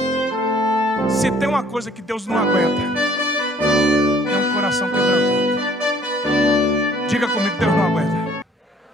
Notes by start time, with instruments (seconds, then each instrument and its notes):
Already playing: tuba F1, french horn section C4, trumpet section C5
0.31 french horn section A3, trumpet section A4
0.97 tuba C2, trombone section F3 C4
2.28 tuba G1, trombone section D3 B3, french horn section B3, trumpet section B4
2.94 french horn section D4, trumpet section D5
3.16 french horn section D4, trumpet section D5
3.38 french horn section B3, trumpet section B4
3.59 tuba D2, trombone section D3 B3, french horn section D4, trumpet section D5
4.24 french horn section B3, trumpet section B4
4.91 tuba G1, trombone section D3 B3, french horn section B3, trumpet section B4
5.57 french horn section D4, trumpet section D5
5.80 french horn section D4, trumpet section D5
6.02 french horn section B3, trumpet section B4
6.24 tuba D2, trombone section D3 B3, french horn section D4, trumpet section D5
6.91 french horn section B3, trumpet section B4
7.25 french horn section B3, trumpet section B4
7.36 french horn section D4, trumpet section D5
7.59 tuba A1, timpani A2, trombone section C#3 C#4, french horn section A3, trumpet section A4
8.26 french horn section C#4, trumpet section C#5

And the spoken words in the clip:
Se tem uma coisa que Deus não aguenta, é um coração quebrantado. Diga comigo, Deus não aguenta.